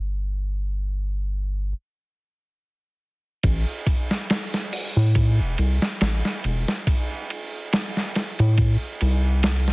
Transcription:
0.00 1.73 G1 medium
3.43 3.65 A1 loud
3.43 kick loud
3.43 ride medium
3.87 kick loud
3.87 ride medium
4.11 snare soft
4.30 snare loud
4.30 ride medium
4.54 snare soft
4.73 open hi-hat medium
4.97 5.41 A2 loud
5.15 kick loud
5.15 ride medium
5.40 5.56 E1 medium
5.58 5.79 C2 medium
5.58 ride medium
5.82 snare medium
6.01 6.22 A1 medium
6.01 snare loud
6.01 ride medium
6.25 snare soft
6.44 6.65 E1 medium
6.44 ride medium
6.68 snare medium
6.87 kick loud
6.87 ride medium
7.30 ride medium
7.73 snare loud
7.73 ride medium
7.97 snare soft
8.15 snare medium
8.15 ride medium
8.39 8.77 A2 loud
8.39 ride soft
8.58 kick loud
8.58 ride medium
9.01 9.70 C2 medium
9.01 ride medium
9.43 snare loud
9.43 ride medium
9.68 9.73 G1 medium
9.68 snare soft

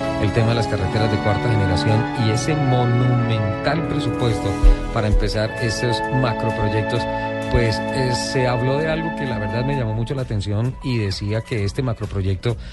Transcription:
0.00 0.78 E1 medium
0.00 0.78 E2 soft
0.00 0.84 E3 medium
0.00 0.77 G#3 medium
0.00 0.78 G#3 medium
0.00 0.36 C#4 soft
0.00 0.49 C#4 soft
0.00 0.52 C#4 soft
0.00 0.77 C#4 soft
0.00 0.78 C#4 medium
0.00 0.35 E4 medium
0.00 0.50 C#5 soft
0.00 0.35 E5 medium
0.00 0.38 E5 medium
0.36 0.83 C#4 soft
0.36 0.81 G#4 medium
0.36 0.84 C#5 soft
0.36 0.79 G#5 medium
0.36 0.81 G#5 medium
0.79 2.18 D2 medium
0.79 2.19 D2 soft
0.79 2.23 D3 soft
0.79 2.19 B3 medium
0.79 2.03 B3 soft
0.79 2.15 D4 soft
0.79 2.15 D4 medium
0.79 2.16 D4 soft
0.79 2.03 D4 soft
0.79 1.69 F#4 medium
0.79 2.14 B4 soft
0.79 1.70 F#5 medium
0.84 1.72 F#5 medium
1.25 1.70 D4 soft
1.69 2.22 D4 soft
1.69 2.19 G#4 medium
1.69 2.23 B4 soft
1.69 2.18 G#5 medium
1.69 2.19 G#5 medium
2.18 3.68 E1 medium
2.18 3.69 E2 soft
2.18 3.71 E3 soft
2.18 3.69 A3 soft
2.18 3.75 C#4 soft
2.18 3.74 C#4 soft
2.18 3.69 C#4 soft
2.18 3.17 F#4 medium
2.18 3.73 A4 soft
2.18 3.17 F#5 medium
2.18 3.19 F#5 medium
2.69 3.17 C#4 soft
3.18 3.76 C#4 soft
3.18 3.71 E4 medium
3.18 3.76 A4 soft
3.18 3.71 E5 soft
3.18 3.72 E5 medium
3.71 5.18 E1 soft
3.71 5.18 E2 soft
3.71 5.53 E3 soft
3.71 5.18 G#3 soft
3.71 5.05 G#3 soft
3.71 4.57 B3 soft
3.71 5.49 B3 soft
3.71 5.21 D4 soft
3.71 5.04 D4 soft
3.71 5.05 D4 soft
3.71 5.04 G#4 soft
3.71 5.49 B4 medium
3.71 5.21 B4 soft
4.28 4.87 D4 soft
4.88 5.53 D4 soft
4.88 5.53 G#4 soft
5.47 9.67 A1 soft
5.47 9.83 A2 soft
5.47 9.67 A2 soft
5.47 9.66 A3 soft
5.47 9.66 C#4 soft
5.47 9.67 C#4 soft
5.47 9.66 E4 soft
5.47 9.67 A4 medium
5.47 9.67 E5 soft
5.47 9.66 A5 soft
5.47 9.67 A5 soft
5.55 9.90 A3 soft
5.62 9.97 C#4 soft
5.69 10.04 E4 soft
5.76 10.11 A4 soft
5.83 10.18 E5 soft

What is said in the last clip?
el tema de las carreteras de cuarta generación y ese monumental presupuesto para empezar esos macroproyectos, pues eh, se habló de algo que la verdad me llamó mucho la atención y decía que este macroproyecto